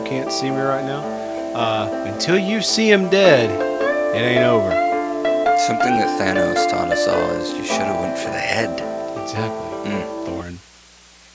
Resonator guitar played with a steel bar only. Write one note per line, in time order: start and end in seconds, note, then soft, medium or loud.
3.25 3.59 A4 medium
3.60 3.81 C5 medium
3.81 4.32 D5 medium
4.36 4.70 E5 medium
4.71 5.12 F5 medium
5.12 5.24 E5 medium
5.25 5.45 E5 medium
5.46 5.80 F5 loud
5.80 6.25 G5 loud
6.25 6.38 F5 loud
6.35 6.58 D5 medium
6.56 6.92 F5 loud
6.91 7.11 D5 medium
7.12 8.20 C5 medium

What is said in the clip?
can't see me right now. Uh, until you see him dead, it ain't over. Something that Thanos taught us all is you should have went for the head. Exactly. Mm. Thorin.